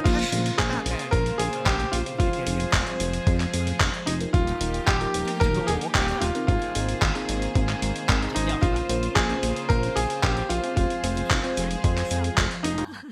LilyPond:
<<
  \new Staff \with { instrumentName = "Analog polysynth" } { \time 4/4 \key bes \dorian \tempo 4 = 112 <des' f' bes' c''>8 <des' f' bes' c''>8. <des' f' bes' c''>8. <des' f' bes' c''>4 <des' f' bes' c''>16 r8 <c' f' aes' c''>16~ | <c' f' aes' c''>8 <c' f' aes' c''>8. <c' f' aes' c''>8. <c' f' aes' c''>4 <c' f' aes' c''>16 r8 <ees' f' g' bes'>16~ | <ees' f' g' bes'>8 <ees' f' g' bes'>8. <ees' f' g' bes'>8. <ees' f' g' bes'>4 <ees' f' g' bes'>16 r8 <c' ees' aes' bes'>16~ | <c' ees' aes' bes'>8 <c' ees' aes' bes'>8. <c' ees' aes' bes'>8. <c' ees' aes' bes'>4 <c' ees' aes' bes'>16 <c' ees' aes' bes'>16 <des' f' bes' c''>8~ |
<des' f' bes' c''>8 <des' f' bes' c''>8. <des' f' bes' c''>8. <des' f' bes' c''>4 <des' f' bes' c''>16 r8 <c' f' aes' c''>16~ | <c' f' aes' c''>8 <c' f' aes' c''>8. <c' f' aes' c''>8. <c' f' aes' c''>4 <c' f' aes' c''>16 r8 <ees' f' g' bes'>16 | }
  \new Staff \with { instrumentName = "Grand piano" } { \time 4/4 \key bes \dorian f'4 aes'4 bes'8 aes'8 g'8 f'8 | f'2. r8 ees'8 | f'4 g'4 bes'8 aes'8 g'8 f'8 | f'2. r8 ees'8 |
f'4 aes'4 bes'8 aes'8 g'8 f'8 | f'2. r8 ees'8 | }
  \new Staff \with { instrumentName = "String section" } { \time 4/4 \key bes \dorian << { c''1~ | c''1 | ees'1 | c''1~ |
c''1~ | c''1 | } \\ { <des bes f'>1 | <f aes aes'>1 | <f bes g'>1 | <ees bes aes'>1 |
<des bes f'>1 | <f aes aes'>1 | } >> }
  \new Staff \with { instrumentName = "Analog synth bass" } { \clef bass \time 4/4 \key bes \dorian bes,,8 bes,,8 bes,,8 bes,,8 bes,,8 bes,,8 bes,,8 bes,,8 | f,,8 f,,8 f,,8 f,,8 f,8 f,8 f,,8 f,,8 | ees,,8 ees,,8 ees,,8 ees,,8 ees,,8 ees,,8 ees,,8 ees,,8 | aes,,8 aes,,8 aes,,8 aes,,8 aes,,8 aes,,8 aes,,8 aes,,8 |
bes,,8 bes,,8 bes,,8 bes,,8 bes,,8 bes,,8 bes,,8 bes,,8 | f,,8 f,,8 f,,8 f,,8 f,8 f,8 f,,8 f,,8 | }
  \new DrumStaff \with { instrumentName = "Drums" } \drummode { \time 4/4 <cymc hh bd>16 hh16 hh16 hh16 <hc hh bd>16 hh16 hh16 hh16 <hh bd>16 hh16 hh16 hh16 <hc hh bd>16 hh16 hh16 hh16 | <hh bd>16 hh16 hh16 hh16 <hc hh bd>16 hh16 hh16 hh16 <hh bd>16 <hc hh>16 hh16 hh16 <hc hh bd>16 hh16 hh16 hh16 | <hh bd>16 hh16 hh16 hh16 <hc hh bd>16 hh16 hh16 hh16 <hh bd>16 hh16 hh16 hh16 <hc hh bd>16 hh16 hh16 hh16 | <hh bd>16 hh16 hh16 hh16 <hc hh bd>16 hh16 hh16 hh16 <hh bd>16 <hc hh>16 hh16 hh16 <hc hh bd>16 hh16 hh16 hh16 |
<hh bd>16 hh16 hh16 hh16 <hc hh bd>16 hh16 hh16 hh16 <hh bd>16 hh16 hh16 hh16 <hc hh bd>16 hh16 hh16 hh16 | <hh bd>16 hh16 hh16 hh16 <hc hh bd>16 hh16 hh16 hh16 <hh bd>16 <hc hh>16 hh16 hh16 <hc hh bd>16 hh16 hh16 hh16 | }
>>